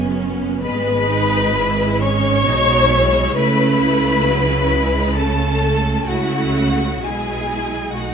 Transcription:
Already playing: F#1 F#2 B3 C#4 G#4 G#5
0.62 G#1 G#2 G#3 B3 B4 B5
1.10 D#4
1.56 G#3 E4
2.02 C#4 C#5 C#6
2.46 B1 B2 G#3 D#4
2.93 E4
3.37 C#2 C#3 A3 E4 B4 B5
3.84 A3
4.29 F#3
4.75 G#3
5.18 A3 C#4 A4 A5
6.07 C#2 C#3 A3 E4 F#4 F#5
7.02 B1 B2 G#3 E4 G#4 G#5
7.95 B1 B2 A3 D#4 F#4 F#5

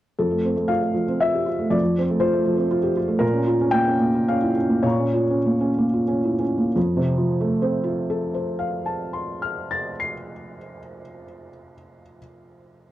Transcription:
0.19 F2 A4
0.31 A3
0.45 C4
0.56 A3
0.68 F4 F5
0.81 A3
0.94 F3
1.08 C4
1.20 F4 E5
1.34 G4
1.46 F4
1.59 A3
1.70 F2 D5
1.83 F3
1.98 C4
2.10 A3
2.20 F4 C5
2.33 A3
2.46 F3
2.57 C4
2.71 F4
2.83 G4
2.97 F4
3.08 A3
3.19 A#2 A#4
3.33 C#4
3.47 F4
3.61 C#4
3.71 A#3 G5
3.87 C#4
3.99 A#3
4.14 F4
4.28 C#4 F5
4.42 E4
4.57 C#4
4.69 A#3
4.83 A#2 C#5 F5 A#5
4.90 C#6
4.99 C#4
5.14 F4
5.30 C#4
5.46 A#3
5.61 C#4
5.78 A#3
5.93 F4
6.08 C#4
6.25 E4
6.39 C#4
6.58 A#3
6.76 F2
6.97 C3
7.18 F3
7.41 A3
7.62 C4
7.84 F4
8.10 A4
8.34 C5
8.59 F5
8.86 A5
9.13 C6
9.42 F6
9.71 A6
10.00 C7

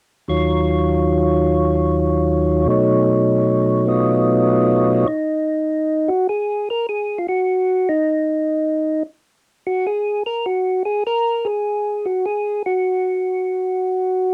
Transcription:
0.28 D#2 D#3 F#3 F4 C#5
2.65 B2 F#3 A3 D#4
2.70 C#5
3.85 A3 B3 F4 D#5
5.08 D#4
6.08 F#4
6.29 G#4
6.70 A#4
6.89 G#4
7.18 F4
7.29 F#4
7.89 D#4
9.67 F#4
9.87 G#4
10.26 A#4
10.46 F#4
10.85 G#4
11.07 A#4
11.45 G#4
12.06 F#4
12.26 G#4
12.66 F#4

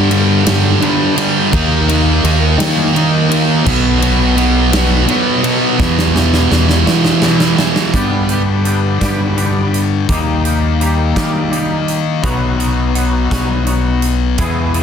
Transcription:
Already playing: G2 D3 G3 B3
0.10 G2 D3 G3, ride
0.44 G2 D3 G3, snare, ride
0.81 G2 D3 G3, ride
1.17 G2 D3 G3, ride
1.52 D#2 D#3 A#3 D#4, kick, ride
1.88 D#3 A#3 D#4, ride
2.24 D#2 D#3 A#3 D#4, ride
2.58 D#3 A#3 D#4, snare, ride
2.96 D#3 A#3 D#4, ride
3.30 D#3 A#3 D#4, ride
3.67 B1 B2 F#3 B3, kick, crash
4.02 B2 F#3 B3, ride
4.36 B2 F#3 B3, ride
4.72 B2 F#3 B3, snare, ride
5.08 B2 F#3 B3, ride
5.42 B2 F#3 B3, ride
5.78 E2 B2 E3, kick, snare
5.99 snare
6.14 E2 B2 E3, snare
6.34 snare
6.51 E2 B2 E3, snare
6.69 snare
6.87 E2 B2 E3, snare
7.05 snare
7.22 E2 B2 E3, snare
7.40 snare
7.57 E2 B2 E3, snare
7.76 snare
7.93 G2 D3 G3 B3 D4 G4, kick, closed hi-hat
8.29 G3 B3 D4 G4, closed hi-hat
8.64 G3 B3 D4 G4, closed hi-hat
9.01 G2 G3 B3 D4 G4, kick, snare, closed hi-hat
9.37 G3 B3 D4 G4, closed hi-hat
9.74 closed hi-hat
10.09 D#2 D#3 G3 A#3 D#4 G4, kick, closed hi-hat
10.44 G3 A#3 D#4 G4, closed hi-hat
10.80 G3 A#3 D#4 G4, closed hi-hat
11.16 D#3 G3 A#3 D#4 G4, kick, snare, closed hi-hat
11.50 G3 A#3 D#4 G4, closed hi-hat
11.88 closed hi-hat
12.23 B1 B2 F#3 B3 D#4 F#4, kick, closed hi-hat
12.57 F#3 B3 D#4 F#4, closed hi-hat
12.94 F#3 B3 D#4 F#4, closed hi-hat
13.31 B1 F#3 B3 D#4 F#4, kick, snare, closed hi-hat
13.66 F#3 B3 D#4 F#4, closed hi-hat
14.02 closed hi-hat
14.38 E2 B2 E3 B3 E4 G#4, kick, closed hi-hat
14.42 E3
14.74 E3 B3 E4 G#4, closed hi-hat

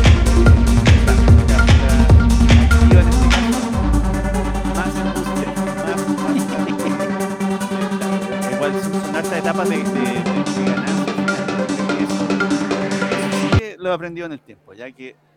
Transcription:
Already playing: G3 G4
0.05 A#3 F4, kick, clap, closed hi-hat, shaker
0.16 A#1 A#3 F4, closed hi-hat
0.26 A#1 A#3 C5, open hi-hat, shaker
0.36 A#1 A#3 F4, closed hi-hat, shaker
0.46 A#3 A#4, kick, closed hi-hat, high woodblock, shaker
0.56 A#1 A#3, closed hi-hat
0.67 A#1 A#3, open hi-hat, shaker
0.77 A#2 A#3, closed hi-hat, shaker
0.87 A#3, kick, clap, closed hi-hat, shaker
0.97 A#1 A#3, closed hi-hat, shaker
1.08 A#1 A#3 G4, open hi-hat, high woodblock, shaker
1.18 A#1 A#3, closed hi-hat, shaker
1.28 A#3 F4, kick, closed hi-hat, shaker
1.38 A#2 A#3, closed hi-hat, shaker
1.48 A#1 A#3 F4, open hi-hat, shaker
1.58 A#1 A#3, closed hi-hat, high woodblock, shaker
1.69 A#3, kick, clap, closed hi-hat, shaker
1.79 A#1 A#3 A#4, closed hi-hat
1.89 A#1 A#3, open hi-hat, shaker
1.99 A#1 A#3 A#4, closed hi-hat, shaker
2.09 A#3, kick, closed hi-hat, shaker
2.20 A#1 A#3, closed hi-hat, high woodblock
2.30 A#1 A#3, open hi-hat, shaker
2.40 A#1 A#3, closed hi-hat, shaker
2.50 A#3, kick, clap, closed hi-hat, shaker
2.61 D2 A#3 G4, closed hi-hat, shaker
2.71 D2 A#3, open hi-hat, high woodblock, shaker
2.81 D2 A#3, closed hi-hat, shaker
2.91 A#3 A#4, kick, closed hi-hat, shaker
3.01 A#1 A#3, closed hi-hat, shaker
3.12 A#1 A#3 C4, open hi-hat, shaker
3.21 A#1 A#3 C5, closed hi-hat, shaker
3.32 A#3, clap, closed hi-hat, high woodblock, shaker
3.42 A#3, closed hi-hat
3.52 C4 D5, open hi-hat, shaker
3.63 A#3, closed hi-hat, shaker
3.72 G3 G4 C5, impact, shaker
3.83 G3 D4
3.93 G3 D4, shaker
4.03 G3, shaker
4.14 G3 D4, shaker
4.24 G3 D4, shaker
4.34 G3 G#4, shaker
4.44 G3 D4, shaker
4.54 G3 G4, shaker
4.64 G3 D4, shaker
4.75 G3 G4, shaker
4.85 G3 D4, shaker
4.95 G3 D4, shaker
5.05 G3 C5
5.16 G3 D4, shaker
5.26 G3 C5, shaker
5.36 G3 D4, shaker
5.46 G3 D4
5.56 G3, shaker
5.67 G3 D4, shaker
5.77 G3 D4, shaker
5.87 G3 G4, shaker
5.97 G3 D4, shaker
6.08 G3 D4, shaker
6.18 G3 C5, shaker
6.27 G3 D4, shaker
6.38 G3 D4, shaker
6.48 G3 B4, shaker
6.59 G3 D4, shaker
6.69 G3 D4
6.79 G3 C5, shaker
6.89 G3 D4, shaker
6.99 G3 D5, shaker
7.10 G3 G4
7.20 G3 G4, shaker
7.29 G3, shaker
7.40 G3 G4, shaker
7.50 G3 G4, shaker
7.61 G3 B4, shaker
7.71 G3 G4, shaker
7.81 G3 G#4, shaker
7.91 G3 G4, shaker
8.01 G3 G4, shaker
8.12 G3 G4, shaker
8.21 G3 G4, shaker
8.32 G3 D5
8.42 G3 G4, shaker
8.52 G3 D5, shaker
8.62 G3 G4, shaker
8.73 G3 G4
8.83 G3, shaker
8.93 G3 G4, shaker
9.03 G3 G4, shaker
9.14 G3 B4, shaker
9.24 G3 G4, shaker
9.34 G3 G4, shaker
9.44 G3 G4, swell, shaker
9.54 G3 G4, shaker
9.65 G#3 G4, shaker
9.75 B3 G4, shaker
9.85 G#3 G4, shaker
9.95 B3 G4
10.05 G3 G4, shaker
10.15 F3 G4, shaker
10.26 G3 G4 C5, snare, closed hi-hat, riser
10.36 G1 G3 D4, closed hi-hat
10.46 G1 G3 D4, open hi-hat
10.56 G2 G3, closed hi-hat
10.67 G3 D4, snare, closed hi-hat
10.77 G1 G3 D4, closed hi-hat, high woodblock
10.87 G1 G3 G#4, open hi-hat
10.97 G1 G3 D4, closed hi-hat
11.08 G3 G4, snare, closed hi-hat
11.18 G2 G3 D4, closed hi-hat
11.28 G1 G3 G4, open hi-hat, high woodblock
11.38 G1 G3 D4, closed hi-hat
11.48 G3 D4, snare, closed hi-hat
11.59 G1 G3 C5, closed hi-hat
11.69 G1 G3 D4, open hi-hat
11.79 G1 G3 C5, closed hi-hat
11.89 G3 D4, snare, closed hi-hat, high woodblock
11.99 G1 G3 D4, closed hi-hat
12.10 G1 G3, open hi-hat
12.20 G1 G3 D4, closed hi-hat
12.30 G3 D4, snare, closed hi-hat
12.40 B1 G3 G4, closed hi-hat, high woodblock
12.50 B1 G3 D4, open hi-hat
12.61 B1 G3 D4, closed hi-hat
12.71 G3 C5, snare, closed hi-hat
12.81 G1 G3 D4, closed hi-hat
12.91 G1 G3 D4, open hi-hat
13.01 G1 G3 B4, closed hi-hat, high woodblock
13.12 G3 D4, snare, closed hi-hat
13.22 G1 G3 D4, closed hi-hat
13.32 G1 G3 C5, open hi-hat
13.42 G1 G3 D4, closed hi-hat
13.52 G3 D5, kick, snare, closed hi-hat, high woodblock

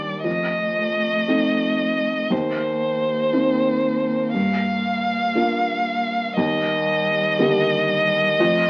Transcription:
Already playing: D#2 G3 A#3 D4 G4 D5
0.24 F2 A3 D#5
1.28 A3 C4 D#4
2.28 D#2 A#3 C5
3.33 A#3 C4 D#4
4.34 G2 F5
5.35 A#3 D4 F4
6.36 D#2 G3 D#5
7.39 D3 A#3 G4
8.38 F2 A3

